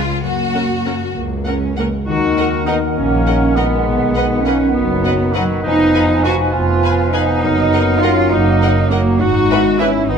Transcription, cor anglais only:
2.06 2.63 F#4 medium
2.66 2.80 D#4 medium
2.97 3.58 C#4 medium
3.57 4.45 B3 medium
4.46 4.59 C#4 medium
4.74 5.34 B3 medium
5.33 5.63 F#3 medium
5.63 6.25 D#4 medium
6.24 6.56 F#4 medium
6.54 7.15 F4 medium
7.14 8.02 D#4 medium
8.03 8.16 F4 medium
8.32 8.89 D#4 medium
8.90 9.20 A#3 medium
9.21 9.81 F#4 loud
9.79 10.11 E4 medium
10.09 10.18 D#4 medium

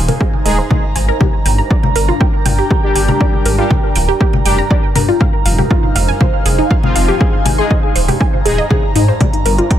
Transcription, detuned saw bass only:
0.00 0.11 D#1 loud
0.46 0.61 D#1 medium
0.96 1.11 G#1 loud
1.46 1.61 G1 medium
1.95 2.11 G1 medium
2.45 2.61 G1 medium
2.96 3.11 G1 medium
3.46 3.61 G#1 medium
3.96 4.11 D1 medium
4.46 4.61 F1 medium
4.96 5.11 G2 medium
5.46 5.61 F1 loud
5.96 6.11 F1 medium
6.46 6.61 F1 medium
6.96 7.11 F1 medium
7.46 7.61 G#1 medium
7.96 8.11 D#1 loud
8.46 8.61 D#1 medium
8.96 9.11 G#2 medium
9.46 9.61 G1 loud

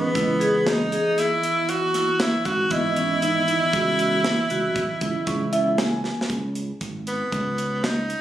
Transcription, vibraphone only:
0.15 0.30 E4 medium
0.40 0.70 G#4 medium
0.92 1.22 G#4 medium
1.43 1.73 E4 medium
1.95 2.25 E4 medium
2.46 2.61 F#4 medium
2.72 2.86 E4 medium
2.97 3.12 C#4 medium
3.22 3.38 D#4 medium
3.48 3.63 E4 medium
3.74 3.89 F#4 medium
3.99 4.14 F#4 medium
4.25 4.40 E4 medium
4.51 4.81 F#4 medium
5.02 5.17 E4 medium
5.27 5.42 C#4 medium
5.53 5.83 E4 medium

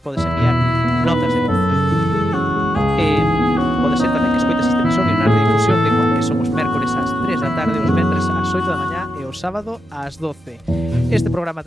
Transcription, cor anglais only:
0.17 1.07 E4 medium
1.05 1.48 B4 medium
1.48 2.35 A4 medium
2.33 2.77 F#4 medium
2.75 3.59 G#4 medium
3.57 3.99 F#4 medium
4.00 4.82 D#4 medium
4.84 5.28 E4 medium
5.27 5.71 G#4 medium
5.69 6.27 A4 medium
6.55 7.44 F#4 medium
7.43 7.90 E4 soft
7.89 9.28 F#4 medium

